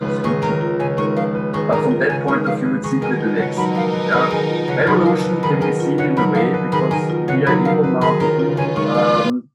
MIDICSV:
0, 0, Header, 1, 7, 480
1, 0, Start_track
1, 0, Tempo, 370370
1, 553, Time_signature, 7, 3, 24, 8
1, 12052, End_track
2, 0, Start_track
2, 0, Title_t, "Flute"
2, 0, Program_c, 0, 73
2, 320, Note_on_c, 0, 85, 96
2, 409, Note_off_c, 0, 85, 0
2, 551, Note_on_c, 0, 82, 99
2, 641, Note_off_c, 0, 82, 0
2, 1031, Note_on_c, 0, 80, 90
2, 1121, Note_off_c, 0, 80, 0
2, 1267, Note_on_c, 0, 85, 99
2, 1358, Note_off_c, 0, 85, 0
2, 1508, Note_on_c, 0, 77, 101
2, 1600, Note_off_c, 0, 77, 0
2, 1992, Note_on_c, 0, 85, 87
2, 2082, Note_off_c, 0, 85, 0
2, 2240, Note_on_c, 0, 82, 85
2, 2329, Note_off_c, 0, 82, 0
2, 2709, Note_on_c, 0, 80, 86
2, 2800, Note_off_c, 0, 80, 0
2, 2948, Note_on_c, 0, 85, 84
2, 3039, Note_off_c, 0, 85, 0
2, 3199, Note_on_c, 0, 77, 92
2, 3288, Note_off_c, 0, 77, 0
2, 3679, Note_on_c, 0, 85, 77
2, 3768, Note_off_c, 0, 85, 0
2, 3924, Note_on_c, 0, 80, 87
2, 4012, Note_off_c, 0, 80, 0
2, 4400, Note_on_c, 0, 78, 86
2, 4489, Note_off_c, 0, 78, 0
2, 4635, Note_on_c, 0, 83, 83
2, 4724, Note_off_c, 0, 83, 0
2, 4878, Note_on_c, 0, 77, 102
2, 4967, Note_off_c, 0, 77, 0
2, 5362, Note_on_c, 0, 83, 75
2, 5450, Note_off_c, 0, 83, 0
2, 5602, Note_on_c, 0, 80, 88
2, 5691, Note_off_c, 0, 80, 0
2, 6075, Note_on_c, 0, 78, 90
2, 6165, Note_off_c, 0, 78, 0
2, 6313, Note_on_c, 0, 83, 86
2, 6403, Note_off_c, 0, 83, 0
2, 6547, Note_on_c, 0, 77, 100
2, 6638, Note_off_c, 0, 77, 0
2, 7037, Note_on_c, 0, 83, 91
2, 7126, Note_off_c, 0, 83, 0
2, 7277, Note_on_c, 0, 80, 95
2, 7367, Note_off_c, 0, 80, 0
2, 7752, Note_on_c, 0, 78, 104
2, 7843, Note_off_c, 0, 78, 0
2, 7996, Note_on_c, 0, 83, 93
2, 8085, Note_off_c, 0, 83, 0
2, 8229, Note_on_c, 0, 77, 110
2, 8320, Note_off_c, 0, 77, 0
2, 8711, Note_on_c, 0, 83, 96
2, 8802, Note_off_c, 0, 83, 0
2, 8951, Note_on_c, 0, 80, 101
2, 9042, Note_off_c, 0, 80, 0
2, 9437, Note_on_c, 0, 78, 101
2, 9526, Note_off_c, 0, 78, 0
2, 9672, Note_on_c, 0, 83, 98
2, 9763, Note_off_c, 0, 83, 0
2, 9919, Note_on_c, 0, 77, 113
2, 10008, Note_off_c, 0, 77, 0
2, 10397, Note_on_c, 0, 83, 104
2, 10487, Note_off_c, 0, 83, 0
2, 10641, Note_on_c, 0, 82, 99
2, 10730, Note_off_c, 0, 82, 0
2, 11117, Note_on_c, 0, 80, 100
2, 11207, Note_off_c, 0, 80, 0
2, 11362, Note_on_c, 0, 85, 96
2, 11451, Note_off_c, 0, 85, 0
2, 11600, Note_on_c, 0, 77, 105
2, 11689, Note_off_c, 0, 77, 0
2, 12052, End_track
3, 0, Start_track
3, 0, Title_t, "Grand piano"
3, 0, Program_c, 1, 0
3, 62, Note_on_c, 1, 71, 90
3, 303, Note_on_c, 1, 68, 112
3, 382, Note_off_c, 1, 71, 0
3, 543, Note_on_c, 1, 70, 124
3, 622, Note_off_c, 1, 68, 0
3, 862, Note_off_c, 1, 70, 0
3, 1031, Note_on_c, 1, 73, 86
3, 1260, Note_on_c, 1, 70, 105
3, 1345, Note_off_c, 1, 73, 0
3, 1581, Note_off_c, 1, 70, 0
3, 1746, Note_on_c, 1, 71, 85
3, 1988, Note_on_c, 1, 68, 105
3, 2063, Note_off_c, 1, 71, 0
3, 2235, Note_on_c, 1, 70, 106
3, 2304, Note_off_c, 1, 68, 0
3, 2546, Note_off_c, 1, 70, 0
3, 2711, Note_on_c, 1, 73, 79
3, 2944, Note_on_c, 1, 70, 100
3, 3025, Note_off_c, 1, 73, 0
3, 3263, Note_off_c, 1, 70, 0
3, 3433, Note_on_c, 1, 71, 76
3, 3669, Note_on_c, 1, 68, 99
3, 3746, Note_off_c, 1, 71, 0
3, 3904, Note_on_c, 1, 70, 91
3, 3984, Note_off_c, 1, 68, 0
3, 4223, Note_off_c, 1, 70, 0
3, 4397, Note_on_c, 1, 73, 75
3, 4629, Note_on_c, 1, 70, 90
3, 4707, Note_off_c, 1, 73, 0
3, 4944, Note_off_c, 1, 70, 0
3, 5106, Note_on_c, 1, 71, 80
3, 5348, Note_on_c, 1, 68, 98
3, 5423, Note_off_c, 1, 71, 0
3, 5586, Note_on_c, 1, 70, 101
3, 5664, Note_off_c, 1, 68, 0
3, 5903, Note_off_c, 1, 70, 0
3, 6069, Note_on_c, 1, 73, 75
3, 6308, Note_on_c, 1, 70, 112
3, 6384, Note_off_c, 1, 73, 0
3, 6624, Note_off_c, 1, 70, 0
3, 6788, Note_on_c, 1, 71, 81
3, 7042, Note_on_c, 1, 68, 102
3, 7104, Note_off_c, 1, 71, 0
3, 7265, Note_on_c, 1, 70, 108
3, 7349, Note_off_c, 1, 68, 0
3, 7583, Note_off_c, 1, 70, 0
3, 7757, Note_on_c, 1, 73, 91
3, 7998, Note_on_c, 1, 70, 106
3, 8067, Note_off_c, 1, 73, 0
3, 8307, Note_off_c, 1, 70, 0
3, 8475, Note_on_c, 1, 71, 95
3, 8707, Note_on_c, 1, 68, 123
3, 8786, Note_off_c, 1, 71, 0
3, 8955, Note_on_c, 1, 70, 120
3, 9023, Note_off_c, 1, 68, 0
3, 9266, Note_off_c, 1, 70, 0
3, 9432, Note_on_c, 1, 73, 93
3, 9676, Note_on_c, 1, 70, 105
3, 9745, Note_off_c, 1, 73, 0
3, 9987, Note_off_c, 1, 70, 0
3, 10154, Note_on_c, 1, 71, 95
3, 10392, Note_on_c, 1, 68, 122
3, 10466, Note_off_c, 1, 71, 0
3, 10629, Note_on_c, 1, 70, 127
3, 10705, Note_off_c, 1, 68, 0
3, 10944, Note_off_c, 1, 70, 0
3, 11115, Note_on_c, 1, 73, 91
3, 11349, Note_on_c, 1, 70, 104
3, 11426, Note_off_c, 1, 73, 0
3, 11664, Note_off_c, 1, 70, 0
3, 11843, Note_on_c, 1, 71, 91
3, 12052, Note_off_c, 1, 71, 0
3, 12052, End_track
4, 0, Start_track
4, 0, Title_t, "Marimba"
4, 0, Program_c, 2, 12
4, 0, Note_on_c, 2, 71, 113
4, 144, Note_off_c, 2, 71, 0
4, 321, Note_on_c, 2, 71, 98
4, 556, Note_on_c, 2, 70, 102
4, 628, Note_off_c, 2, 71, 0
4, 794, Note_on_c, 2, 65, 107
4, 867, Note_off_c, 2, 70, 0
4, 1106, Note_off_c, 2, 65, 0
4, 1270, Note_on_c, 2, 63, 89
4, 1512, Note_on_c, 2, 71, 102
4, 1585, Note_off_c, 2, 63, 0
4, 1825, Note_off_c, 2, 71, 0
4, 1994, Note_on_c, 2, 71, 91
4, 2236, Note_on_c, 2, 70, 84
4, 2306, Note_off_c, 2, 71, 0
4, 2476, Note_on_c, 2, 65, 98
4, 2547, Note_off_c, 2, 70, 0
4, 2787, Note_off_c, 2, 65, 0
4, 2957, Note_on_c, 2, 63, 88
4, 3200, Note_on_c, 2, 71, 102
4, 3267, Note_off_c, 2, 63, 0
4, 3508, Note_off_c, 2, 71, 0
4, 3677, Note_on_c, 2, 71, 74
4, 3914, Note_on_c, 2, 68, 75
4, 3987, Note_off_c, 2, 71, 0
4, 4156, Note_on_c, 2, 65, 89
4, 4226, Note_off_c, 2, 68, 0
4, 4467, Note_off_c, 2, 65, 0
4, 4627, Note_on_c, 2, 63, 78
4, 4874, Note_on_c, 2, 70, 93
4, 4944, Note_off_c, 2, 63, 0
4, 5186, Note_off_c, 2, 70, 0
4, 5353, Note_on_c, 2, 70, 75
4, 5590, Note_on_c, 2, 68, 82
4, 5666, Note_off_c, 2, 70, 0
4, 5830, Note_on_c, 2, 65, 99
4, 5905, Note_off_c, 2, 68, 0
4, 6145, Note_off_c, 2, 65, 0
4, 6311, Note_on_c, 2, 63, 97
4, 6554, Note_on_c, 2, 70, 100
4, 6625, Note_off_c, 2, 63, 0
4, 6866, Note_off_c, 2, 70, 0
4, 7037, Note_on_c, 2, 70, 87
4, 7275, Note_on_c, 2, 68, 89
4, 7347, Note_off_c, 2, 70, 0
4, 7519, Note_on_c, 2, 65, 117
4, 7586, Note_off_c, 2, 68, 0
4, 7828, Note_off_c, 2, 65, 0
4, 7995, Note_on_c, 2, 63, 100
4, 8239, Note_on_c, 2, 70, 111
4, 8306, Note_off_c, 2, 63, 0
4, 8548, Note_off_c, 2, 70, 0
4, 8712, Note_on_c, 2, 70, 95
4, 8957, Note_on_c, 2, 68, 92
4, 9025, Note_off_c, 2, 70, 0
4, 9197, Note_on_c, 2, 65, 114
4, 9267, Note_off_c, 2, 68, 0
4, 9507, Note_off_c, 2, 65, 0
4, 9678, Note_on_c, 2, 63, 102
4, 9920, Note_on_c, 2, 70, 106
4, 9987, Note_off_c, 2, 63, 0
4, 10228, Note_off_c, 2, 70, 0
4, 10395, Note_on_c, 2, 70, 106
4, 10620, Note_off_c, 2, 70, 0
4, 10635, Note_on_c, 2, 70, 93
4, 10879, Note_on_c, 2, 65, 104
4, 10946, Note_off_c, 2, 70, 0
4, 11188, Note_off_c, 2, 65, 0
4, 11355, Note_on_c, 2, 63, 102
4, 11598, Note_on_c, 2, 71, 122
4, 11666, Note_off_c, 2, 63, 0
4, 11907, Note_off_c, 2, 71, 0
4, 12052, End_track
5, 0, Start_track
5, 0, Title_t, "String section"
5, 0, Program_c, 3, 48
5, 0, Note_on_c, 3, 65, 90
5, 0, Note_on_c, 3, 71, 92
5, 259, Note_off_c, 3, 71, 0
5, 261, Note_off_c, 3, 65, 0
5, 3920, Note_on_c, 3, 63, 89
5, 3921, Note_on_c, 3, 70, 85
5, 6985, Note_off_c, 3, 63, 0
5, 6986, Note_off_c, 3, 70, 0
5, 10641, Note_on_c, 3, 65, 104
5, 10645, Note_on_c, 3, 71, 89
5, 12052, Note_off_c, 3, 65, 0
5, 12052, Note_off_c, 3, 71, 0
5, 12052, End_track
6, 0, Start_track
6, 0, Title_t, "Harp"
6, 0, Program_c, 4, 46
6, 0, Note_on_c, 4, 49, 96
6, 0, Note_on_c, 4, 51, 107
6, 0, Note_on_c, 4, 53, 87
6, 0, Note_on_c, 4, 56, 111
6, 295, Note_off_c, 4, 51, 0
6, 310, Note_on_c, 4, 51, 112
6, 533, Note_off_c, 4, 51, 0
6, 548, Note_on_c, 4, 51, 117
6, 1018, Note_off_c, 4, 49, 0
6, 1033, Note_on_c, 4, 49, 86
6, 1253, Note_off_c, 4, 56, 0
6, 1268, Note_on_c, 4, 56, 110
6, 1494, Note_off_c, 4, 53, 0
6, 1510, Note_on_c, 4, 53, 85
6, 1980, Note_off_c, 4, 51, 0
6, 1995, Note_on_c, 4, 51, 101
6, 2220, Note_off_c, 4, 51, 0
6, 2235, Note_on_c, 4, 51, 100
6, 2701, Note_off_c, 4, 49, 0
6, 2716, Note_on_c, 4, 49, 78
6, 2942, Note_off_c, 4, 56, 0
6, 2957, Note_on_c, 4, 56, 100
6, 3171, Note_off_c, 4, 53, 0
6, 3187, Note_on_c, 4, 53, 75
6, 3661, Note_off_c, 4, 51, 0
6, 3676, Note_on_c, 4, 51, 91
6, 3898, Note_off_c, 4, 51, 0
6, 3914, Note_on_c, 4, 51, 96
6, 3929, Note_off_c, 4, 53, 0
6, 3934, Note_off_c, 4, 49, 0
6, 4379, Note_on_c, 4, 49, 72
6, 4621, Note_on_c, 4, 54, 96
6, 4857, Note_on_c, 4, 53, 80
6, 5326, Note_off_c, 4, 51, 0
6, 5341, Note_on_c, 4, 51, 98
6, 5562, Note_off_c, 4, 51, 0
6, 5578, Note_on_c, 4, 51, 100
6, 6045, Note_off_c, 4, 49, 0
6, 6061, Note_on_c, 4, 49, 88
6, 6295, Note_off_c, 4, 54, 0
6, 6310, Note_on_c, 4, 54, 100
6, 6544, Note_off_c, 4, 53, 0
6, 6560, Note_on_c, 4, 53, 78
6, 7019, Note_off_c, 4, 51, 0
6, 7034, Note_on_c, 4, 51, 116
6, 7263, Note_off_c, 4, 51, 0
6, 7278, Note_on_c, 4, 51, 109
6, 7735, Note_off_c, 4, 49, 0
6, 7750, Note_on_c, 4, 49, 99
6, 7975, Note_off_c, 4, 54, 0
6, 7991, Note_on_c, 4, 54, 101
6, 8012, Note_off_c, 4, 56, 0
6, 8208, Note_off_c, 4, 53, 0
6, 8223, Note_on_c, 4, 53, 95
6, 8693, Note_off_c, 4, 51, 0
6, 8709, Note_on_c, 4, 51, 116
6, 8938, Note_off_c, 4, 51, 0
6, 8953, Note_on_c, 4, 51, 115
6, 9418, Note_off_c, 4, 49, 0
6, 9433, Note_on_c, 4, 49, 107
6, 9659, Note_off_c, 4, 54, 0
6, 9675, Note_on_c, 4, 54, 113
6, 9900, Note_off_c, 4, 53, 0
6, 9916, Note_on_c, 4, 53, 94
6, 10369, Note_off_c, 4, 51, 0
6, 10385, Note_on_c, 4, 51, 122
6, 10614, Note_off_c, 4, 51, 0
6, 10629, Note_on_c, 4, 51, 114
6, 10653, Note_off_c, 4, 49, 0
6, 10654, Note_off_c, 4, 54, 0
6, 11109, Note_on_c, 4, 49, 98
6, 11352, Note_on_c, 4, 56, 105
6, 11576, Note_off_c, 4, 53, 0
6, 11592, Note_on_c, 4, 53, 90
6, 12052, Note_off_c, 4, 49, 0
6, 12052, Note_off_c, 4, 51, 0
6, 12052, Note_off_c, 4, 53, 0
6, 12052, Note_off_c, 4, 56, 0
6, 12052, End_track
7, 0, Start_track
7, 0, Title_t, "Bassoon"
7, 0, Program_c, 5, 70
7, 0, Note_on_c, 5, 37, 87
7, 3768, Note_off_c, 5, 37, 0
7, 3914, Note_on_c, 5, 47, 76
7, 10486, Note_off_c, 5, 47, 0
7, 10644, Note_on_c, 5, 37, 89
7, 12052, Note_off_c, 5, 37, 0
7, 12052, End_track
0, 0, End_of_file